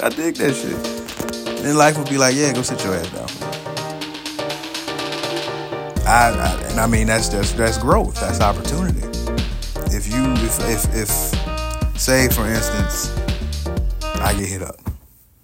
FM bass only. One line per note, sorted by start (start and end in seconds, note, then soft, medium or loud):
5.96 6.30 F1 loud
6.34 6.66 C2 loud
6.70 7.03 F1 loud
7.18 7.52 F1 medium
7.56 7.88 C2 medium
7.92 8.25 A#1 loud
8.29 8.61 F2 loud
8.65 8.98 A#1 loud
9.13 9.47 A#1 medium
9.51 9.83 D#1 medium
9.87 10.20 D#1 loud
10.24 10.56 A#1 loud
10.60 10.93 D#1 loud
11.09 11.42 D#1 medium
11.46 11.78 A#1 loud
11.82 12.15 G1 loud
12.19 12.52 D2 loud
12.55 12.88 G1 loud
13.04 13.37 G1 medium
13.41 13.73 D2 medium
13.77 14.10 F1 loud
14.14 14.39 C2 loud